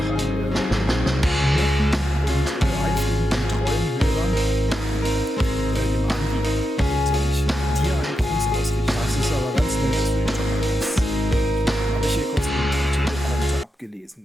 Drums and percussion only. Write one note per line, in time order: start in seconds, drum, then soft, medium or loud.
0.19 closed hi-hat medium
0.55 snare medium
0.71 snare medium
0.89 snare medium
1.06 snare medium
1.23 kick loud
1.23 crash loud
1.58 open hi-hat medium
1.92 snare loud
1.92 open hi-hat loud
2.27 open hi-hat medium
2.45 snare soft
2.61 kick loud
2.61 open hi-hat medium
2.97 open hi-hat medium
3.31 snare loud
3.31 open hi-hat medium
3.67 open hi-hat medium
4.01 kick loud
4.01 open hi-hat medium
4.37 open hi-hat medium
4.71 snare loud
4.71 open hi-hat medium
5.05 open hi-hat medium
5.40 kick loud
5.40 open hi-hat medium
5.75 open hi-hat medium
6.10 snare loud
6.10 open hi-hat medium
6.44 open hi-hat medium
6.79 kick loud
6.79 open hi-hat medium
7.14 open hi-hat medium
7.49 snare loud
7.49 open hi-hat medium
7.84 open hi-hat medium
8.02 snare soft
8.19 kick loud
8.19 open hi-hat loud
8.54 open hi-hat medium
8.88 snare loud
8.88 open hi-hat medium
9.23 open hi-hat medium
9.58 kick loud
9.58 open hi-hat medium
9.93 open hi-hat medium
10.28 snare loud
10.28 open hi-hat medium
10.62 open hi-hat medium
10.81 snare soft
10.97 kick loud
10.97 open hi-hat medium
11.32 kick medium
11.32 open hi-hat medium
11.67 snare loud
11.67 open hi-hat medium
12.03 open hi-hat medium
12.37 kick loud
12.37 crash loud
12.72 open hi-hat medium
13.07 snare loud
13.07 open hi-hat loud
13.41 open hi-hat medium